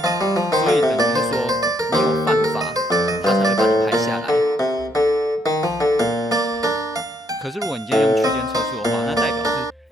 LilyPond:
<<
  \new Staff \with { instrumentName = "Harpsichord" } { \time 6/8 \key bes \major \tempo 4. = 63 << { ees''8. c''16 f''8 d''16 c''16 bes'16 c''16 d''16 bes'16 | c''8 a'16 bes'16 ees''16 c''16 d''16 ees''16 c''16 d''16 c''8 | bes'2~ bes'8 r8 | f''8 d''8 bes'8 f''8 g''8 f''8 |
f''8 ees''8 c''8 f''8 d''8 bes'8 | } \\ { f'4. r4. | g'4. r4. | f'2. | r2. |
r2. | } >> }
  \new Staff \with { instrumentName = "Harpsichord" } { \clef bass \time 6/8 \key bes \major f16 g16 f16 ees16 d16 c16 bes,4. | ees,4. f,8 g,8 a,8 | bes,8 d8 c8 d8. ees16 f16 d16 | bes,8 bes8 d'8 r4. |
a,8 c'8 ees'8 bes,8 bes8 d'8 | }
>>